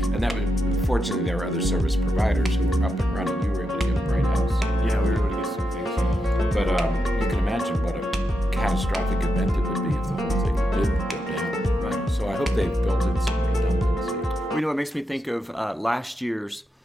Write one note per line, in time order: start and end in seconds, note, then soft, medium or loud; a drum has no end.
0.00 0.13 F#1 medium
0.00 3.00 F#3 medium
0.00 4.60 C#4 medium
0.00 3.00 F#4 medium
0.00 4.75 A#4 medium
0.00 0.42 C#5 medium
0.00 11.66 C#5 medium
0.00 low conga medium
0.00 low woodblock medium
0.00 shaker medium
0.18 0.80 F#1 medium
0.18 kick medium
0.18 shaker soft
0.30 finger snap medium
0.30 shaker soft
0.46 high conga soft
0.46 shaker soft
0.58 shaker medium
0.71 low conga medium
0.71 shaker soft
0.84 0.96 F#1 medium
0.84 kick loud
0.84 shaker soft
1.00 high conga medium
1.00 shaker soft
1.11 low woodblock medium
1.11 shaker medium
1.26 kick medium
1.26 shaker soft
1.39 shaker soft
1.54 shaker soft
1.64 2.20 F#1 medium
1.64 muted conga soft
1.64 low conga medium
1.64 shaker medium
1.80 kick loud
1.80 high conga soft
1.80 shaker soft
1.92 shaker soft
2.08 muted conga soft
2.08 shaker soft
2.18 2.35 C#2 medium
2.18 kick loud
2.18 muted conga soft
2.18 high conga medium
2.18 low conga medium
2.18 shaker medium
2.34 2.69 A#1 medium
2.34 shaker soft
2.45 finger snap medium
2.45 shaker soft
2.61 muted conga soft
2.61 high conga soft
2.61 shaker soft
2.72 2.85 C#2 medium
2.72 low woodblock medium
2.72 shaker medium
2.88 muted conga soft
2.88 low conga medium
2.88 shaker soft
2.99 3.12 A#1 loud
2.99 3.96 A#3 medium
2.99 kick loud
2.99 shaker soft
3.06 7.32 F4 medium
3.06 9.06 C#5 medium
3.15 high conga medium
3.15 shaker soft
3.27 3.69 C#4 medium
3.27 low woodblock medium
3.27 shaker medium
3.42 kick medium
3.42 shaker soft
3.54 shaker soft
3.69 4.29 C#4 medium
3.69 shaker soft
3.80 4.46 A#1 medium
3.80 finger snap medium
3.80 low conga medium
3.80 shaker medium
3.96 4.68 A#3 medium
3.96 kick loud
3.96 shaker soft
4.09 shaker soft
4.23 4.50 C4 medium
4.23 shaker soft
4.34 low conga medium
4.34 low woodblock medium
4.34 shaker medium
4.50 5.13 A#1 medium
4.50 5.31 C4 medium
4.50 kick medium
4.50 shaker soft
4.62 5.92 A3 loud
4.62 finger snap medium
4.62 shaker soft
4.78 high conga soft
4.78 shaker soft
4.89 5.92 A4 medium
4.89 shaker medium
5.04 low conga medium
5.04 shaker soft
5.16 5.29 A#1 medium
5.16 6.67 F4 medium
5.16 kick loud
5.16 shaker soft
5.31 5.58 C4 medium
5.31 high conga medium
5.31 shaker soft
5.44 low woodblock medium
5.44 shaker medium
5.58 6.30 C4 medium
5.58 kick medium
5.58 shaker soft
5.71 shaker soft
5.86 6.46 A#3 loud
5.86 shaker soft
5.97 6.48 A#1 medium
5.97 7.37 F3 medium
5.97 muted conga soft
5.97 low conga medium
5.97 shaker medium
6.13 kick medium
6.13 high conga soft
6.13 shaker soft
6.24 6.73 C#4 medium
6.24 shaker soft
6.40 6.57 A3 medium
6.40 muted conga soft
6.40 shaker soft
6.51 7.29 F1 loud
6.51 6.93 A#4 medium
6.51 kick medium
6.51 muted conga soft
6.51 high conga medium
6.51 low conga medium
6.51 shaker medium
6.67 7.66 C4 medium
6.67 shaker soft
6.78 finger snap medium
6.78 shaker soft
6.93 7.05 A#4 medium
6.93 muted conga medium
6.93 high conga soft
6.93 shaker soft
7.05 7.27 A#4 medium
7.05 low woodblock medium
7.05 shaker medium
7.21 7.38 A4 loud
7.21 muted conga soft
7.21 low conga medium
7.21 shaker soft
7.32 7.45 F#1 medium
7.32 11.65 F#3 loud
7.32 8.29 A#3 loud
7.32 kick loud
7.32 shaker soft
7.49 high conga medium
7.49 shaker soft
7.59 8.02 C#4 medium
7.59 low woodblock medium
7.59 shaker medium
7.75 kick medium
7.75 shaker soft
7.88 shaker soft
8.02 8.62 C#4 medium
8.02 shaker soft
8.13 8.78 F#1 medium
8.13 finger snap medium
8.13 low conga medium
8.13 shaker medium
8.29 9.01 A#3 medium
8.29 kick loud
8.29 shaker soft
8.42 shaker soft
8.56 8.83 C4 medium
8.56 shaker soft
8.67 low conga medium
8.67 low woodblock medium
8.67 shaker medium
8.83 9.45 F#1 medium
8.83 9.64 C4 medium
8.83 kick medium
8.83 shaker soft
8.95 10.24 A3 loud
8.95 finger snap medium
8.95 shaker soft
9.10 high conga soft
9.10 shaker soft
9.22 10.24 A4 medium
9.22 shaker medium
9.37 low conga medium
9.37 shaker soft
9.48 9.61 F#1 medium
9.48 11.00 F4 medium
9.48 kick loud
9.48 shaker soft
9.64 9.91 C4 medium
9.64 high conga medium
9.64 shaker soft
9.75 low woodblock medium
9.75 shaker medium
9.91 10.63 C4 medium
9.91 kick medium
9.91 shaker soft
10.04 shaker soft
10.18 10.78 A#3 medium
10.18 high conga soft
10.18 shaker soft
10.29 10.85 F#1 medium
10.29 11.70 F3 medium
10.29 muted conga soft
10.29 low conga medium
10.29 shaker medium
10.45 kick loud
10.45 high conga soft
10.45 shaker soft
10.57 11.05 C#4 medium
10.57 swell medium
10.57 shaker soft
10.72 10.90 A3 medium
10.72 muted conga soft
10.72 shaker soft
10.83 10.96 C#2 medium
10.83 11.26 A#4 medium
10.83 kick medium
10.83 muted conga soft
10.83 high conga medium
10.83 low conga medium
10.83 shaker medium
10.99 11.98 C4 medium
10.99 shaker soft
11.10 finger snap medium
11.10 shaker soft
11.26 11.37 A#4 medium
11.26 muted conga medium
11.26 high conga soft
11.26 shaker soft
11.37 11.59 A#4 medium
11.37 low woodblock medium
11.37 shaker medium
11.53 11.71 A4 medium
11.53 muted conga soft
11.53 low conga medium
11.53 shaker soft
11.65 11.77 A#1 medium
11.65 12.61 A#3 medium
11.65 14.60 A#4 medium
11.65 kick loud
11.65 shaker soft
11.78 14.60 F4 medium
11.78 high conga medium
11.78 shaker soft
11.92 12.33 C#4 medium
11.92 14.60 C5 medium
11.92 low woodblock medium
11.92 shaker medium
12.07 kick loud
12.07 shaker soft
12.20 shaker soft
12.34 12.94 C#4 medium
12.34 shaker soft
12.46 13.11 A#1 medium
12.46 finger snap medium
12.46 low conga medium
12.46 shaker medium
12.61 13.33 A#3 medium
12.61 kick medium
12.61 shaker soft
12.74 shaker soft
12.88 13.15 C4 medium
12.88 shaker soft
13.00 low conga medium
13.00 low woodblock medium
13.00 shaker medium
13.15 13.78 A#1 medium
13.15 13.96 C4 medium
13.15 kick medium
13.15 shaker soft
13.27 14.57 A3 medium
13.27 finger snap medium
13.27 shaker soft
13.43 high conga soft
13.43 shaker soft
13.54 14.57 A4 medium
13.54 shaker medium
13.69 low conga medium
13.69 shaker soft
13.81 13.94 A#1 loud
13.81 14.60 F4 medium
13.81 kick loud
13.81 shaker soft
13.97 14.23 C4 medium
13.97 high conga medium
13.97 shaker soft
14.08 low woodblock medium
14.08 shaker medium
14.24 14.60 C4 medium
14.24 kick medium
14.24 shaker soft
14.36 shaker soft
14.51 14.60 A#3 medium
14.51 shaker soft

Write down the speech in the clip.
And that was fortunately there were other service providers who were up and running. You were able to get Bright House. Yeah, we were able to get some things. Yeah. But um, you can imagine what a catastrophic event it would be if the whole thing did go down. you Right. know. So I hope they've built in some redundancy. Well, you know, it makes me think of uh, last year's